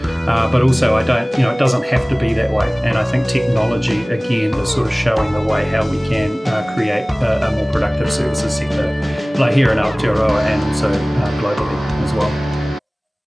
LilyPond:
<<
  \new Staff \with { instrumentName = "Lead electric guitar" } { \time 4/4 \key d \lydian \tempo 4 = 94 b'8 b'4. fis''8 e''4. | d''8 cis''4 b'8 b'4. r8 | a'8 a'4. fis''4 e''8 d''8~ | d''2.~ d''8 r8 |
r1 | }
  \new Staff \with { instrumentName = "Distorted electric guitar" } { \time 4/4 \key d \lydian r1 | r1 | r1 | r1 |
<d fis a d' fis'>4. <d fis a d' fis'>4. <d fis a d' fis'>4 | }
  \new Staff \with { instrumentName = "Steel-string acoustic guitar" } { \clef bass \time 4/4 \key d \lydian e,8 b,8 g8 b8 e8 g8 b8 e8 | b,8 fis8 b8 d'8 fis8 b8 d'8 fis8 | fis,8 cis8 a4 fis8 a4 fis8 | d8 a8 a8 d'8 d8 a8 d'8 d8 |
r1 | }
  \new Staff \with { instrumentName = "Picked electric bass" } { \clef bass \time 4/4 \key d \lydian e,2 r4 cis,4 | b,,8 b,,2 r8 b,,4 | fis,,2 r4 cis,4 | d,8 d,2 r8 d,16 a,,16 b,,16 cis,16 |
d,2 cis,8 d,4. | }
  \new DrumStaff \with { instrumentName = "Drums" } \drummode { \time 4/4 <hho bd>8 hho8 hho8 hho8 <hho sn>8 hho8 <hho bd>8 hho8 | <hho bd>8 hho8 hho8 hho8 <hho sn>8 hho8 <hho bd>8 <hho sn>8 | <hho bd>8 hho8 hho8 hho8 <hho sn>8 hho8 <hho bd>8 hho8 | <bd sn>8 sn8 sn8 sn8 sn16 sn16 sn16 sn16 <bd sn>16 sn16 sn16 sn16 |
<cymc bd>8 cymr8 <cymr sn>8 cymr8 <bd cymr>8 <bd cymr>8 <cymr sn>8 cymr8 | }
>>